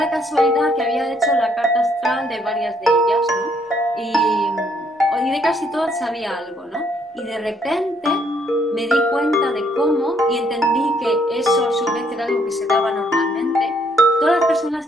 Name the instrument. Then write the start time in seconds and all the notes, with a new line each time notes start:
toy piano
Already playing: F5 A5
0.37 A#4 G5
0.80 F5
1.22 D#5 F5
1.64 F5
2.05 D#5 A5
2.47 F5
2.86 A#4 A#5
3.29 D5 C6
3.71 D5 F5
4.14 D#4 A#5
4.58 D#5
5.00 D#5 G5
5.44 F4 A5
5.87 F5
6.31 C5
6.74 F5
7.18 C5
7.62 F5
8.06 D4 D6
8.48 A#4
8.91 A#4 F5 F6
9.33 G4 D6
9.76 A#4
10.19 A#4 G5 C6
10.62 D#4 A#5
11.05 A#4
11.46 A#4 G5 D6
11.87 D#4 C6
12.28 G4
12.70 G4 G5 D6
13.12 E4 C6
13.55 G5
13.98 A#4 E6
14.41 E5 C6